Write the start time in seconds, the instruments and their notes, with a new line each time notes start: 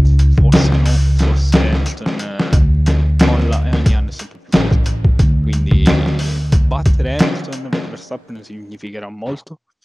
Already playing: upright bass C#2
0.19 closed hi-hat
0.38 upright bass C#2, kick
0.52 snare, closed hi-hat
0.72 snare
0.86 open hi-hat
1.19 snare, closed hi-hat
1.52 snare, closed hi-hat
1.73 snare
1.86 closed hi-hat
2.06 snare
2.19 closed hi-hat
2.39 snare
2.53 upright bass D2, kick, closed hi-hat
2.86 snare, closed hi-hat
3.19 snare, closed hi-hat
3.39 snare
3.53 closed hi-hat
3.73 snare
3.86 kick, closed hi-hat
4.19 closed hi-hat
4.52 upright bass A1, snare, closed hi-hat
4.71 kick
4.86 closed hi-hat
5.05 kick
5.19 upright bass D2, kick, closed hi-hat
5.53 closed hi-hat
5.71 upright bass D2, kick
5.86 snare, closed hi-hat
6.06 snare
6.19 open hi-hat
6.52 kick, closed hi-hat
6.86 kick, closed hi-hat
7.19 snare, closed hi-hat
7.52 closed hi-hat
7.73 snare